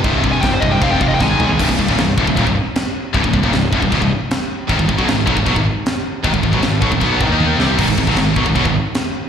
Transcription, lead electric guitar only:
0.32 G#5
0.41 G5
0.52 C5
0.60 D#5
0.72 G5
0.81 F5
0.91 G5
1.01 F5
1.08 D#5
1.14 G5
1.21 G#5

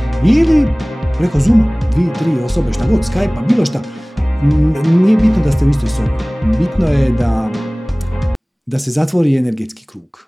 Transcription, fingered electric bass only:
Already playing: A#1
1.35 F1
1.48 A#1
2.49 F1
4.18 C2
5.19 A#1
6.75 F1
6.87 A#1
7.88 F1

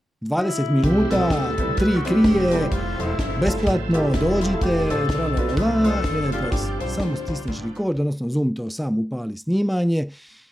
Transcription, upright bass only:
0.83 C2
1.11 B1
1.30 D2
1.78 C2
2.24 E1
2.71 F1
2.99 E1
3.19 G1
3.67 A1
4.13 E1
4.61 F1
4.90 A1
5.09 B1
5.57 C2
6.04 F#1
6.52 G1
6.80 B1
7.00 C2
7.48 G1
7.95 D2

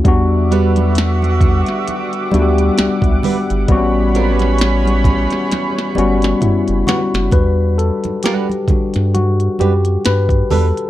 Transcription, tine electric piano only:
0.04 G3 B3 D4 F#4
2.32 G3 B3 D4 F#4
2.42 G4
3.68 G3 B3 C4 F#4
3.77 C#4
5.96 G3 B3 C#4 F#4
6.41 E4
6.87 F#4
7.33 G3 D4 F#4 B4
7.78 A4
8.24 G4
8.70 G3 D4 F#4
9.14 F#4
9.60 G4
10.06 B4
10.51 A4

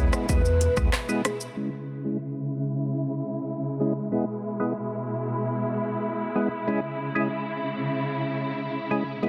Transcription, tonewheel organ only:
Already playing: G#3 B3 E4 G#4
0.29 G#3 B3 E4 G#4
0.77 G#3 B3 E4 G#4
1.09 G#3 B3 E4 G#4
1.57 G#3 C#4 E4 G#4
2.04 G#3 C#4 E4 G#4
3.80 G#3 C#4 E4 G#4
4.12 G#3 B3 E4 G#4
4.60 G#3 B3 E4 G#4
6.35 G#3 B3 E4 G#4
6.67 G#3 C#4 E4 G#4
7.15 G#3 C#4 E4 G#4
8.91 G#3 C#4 E4 G#4
9.23 G#3 B3 E4 G#4

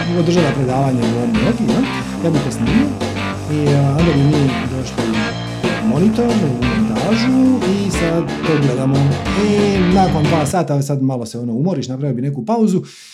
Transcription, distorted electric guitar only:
0.37 A#2 F3 A#3
1.34 C3 G3 C4
1.83 C3 G3 C4
2.66 G2 D3 G3
3.16 G2 D3 G3
3.99 F2 C3 F3
4.47 F2 C3 F3
5.13 A#2 F3 A#3
5.64 A#2 F3 A#3
6.62 C3 G3 C4
7.11 C3 G3 C4
7.93 D3 A3 D4
8.43 D3 A3 D4
9.26 G2 D3 G3
9.42 G2 D3
9.58 G2 D3
9.74 G2 D3 G3
9.92 G2 D3
10.09 G2 D3
10.24 G2 D3 G3
10.41 G2 D3

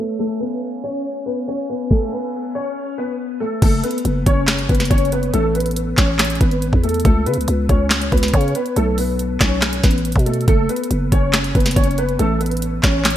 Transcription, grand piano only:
Already playing: A4
0.00 A3
0.19 A3 A4
0.40 B3 B4
0.84 C#4 C#5
1.26 B3 B4
1.48 C#4 C#5
1.70 B3 B4
1.91 A3 A4
2.12 B3 B4
2.55 C#4 C#5
2.98 B3 B4
3.40 A3 A4
3.62 A3 A4
3.83 B3 B4
4.26 C#4 C#5
4.69 B3 B4
4.90 C#4 C#5
5.12 B3 B4
5.34 A3 A4
5.55 B3 B4
5.98 C#4 C#5
6.41 B3 B4
6.83 A3 A4
7.05 A3 A4
7.26 B3 B4
7.69 C#4 C#5
8.12 B3 B4
8.34 C#4 C#5
8.55 B3 B4
8.77 A3 A4
8.98 B3 B4
9.41 C#4 C#5
9.84 B3 B4
10.26 A3 A4
10.48 A3 A4
10.69 B3 B4
11.12 C#4 C#5
11.55 B3 B4
11.76 C#4 C#5
11.98 B3 B4
12.19 A3 A4
12.41 B3 B4
12.84 C#4 C#5

